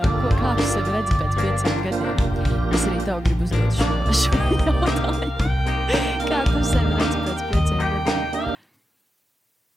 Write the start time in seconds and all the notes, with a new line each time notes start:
Already playing: A#3 F4 G4
0.03 G1 A#3 D4 F4 A4 D5, kick, closed hi-hat
0.31 G1 D5, kick, closed hi-hat
0.57 G2 F3 A#3 D4, snare, closed hi-hat
0.85 closed hi-hat
1.11 G1, kick, closed hi-hat
1.37 G2 F3 A#3 D4, closed hi-hat
1.64 G2 F3 A#3 D4, snare, closed hi-hat
1.91 A#3 D4 F4 C5, closed hi-hat
2.04 F3 A#3 D4
2.17 F1 A#3 D4 F4 G4, kick, closed hi-hat
2.45 A#1, kick, closed hi-hat
2.71 G2 F3 A#3 D4, snare, closed hi-hat
2.99 closed hi-hat
3.26 A#1, kick, closed hi-hat
3.51 A1 G2 F3 A#3 D4, closed hi-hat
3.78 A#1 G2 F3 A#3 D4 D5, snare, closed hi-hat
4.05 C2 A#3 D4 F4 A4, closed hi-hat
4.32 C2 C3 A#3 C4 D#4 G4 A#4 D#5, kick, closed hi-hat
4.59 C2, kick, closed hi-hat
4.70 D5
4.86 C3 A#3 D#4 G4 F5, snare, closed hi-hat
5.13 closed hi-hat
5.39 C2 G5, kick, closed hi-hat
5.66 C3 A#3 D#4 G4, closed hi-hat
5.92 C3 A#3 D#4 G4, snare, closed hi-hat
6.19 A#3 D4 D#4 A#4 F5, closed hi-hat
6.31 A#3 D#4 G4
6.46 A#1 A#3 D4 D#4 G4, kick, closed hi-hat
6.73 D#2, kick, closed hi-hat
6.98 C3 A#3 D#4 G4 F5, snare, closed hi-hat
7.26 closed hi-hat
7.37 G5
7.53 D#2 D#5, kick, closed hi-hat
7.79 C3 A#3 D#4 G4 G5, closed hi-hat
8.06 C3 A#3 D#4 G4, snare, closed hi-hat
8.32 A#3 D4 D#4 G4 F5, closed hi-hat
8.46 muted fingered electric bass stroke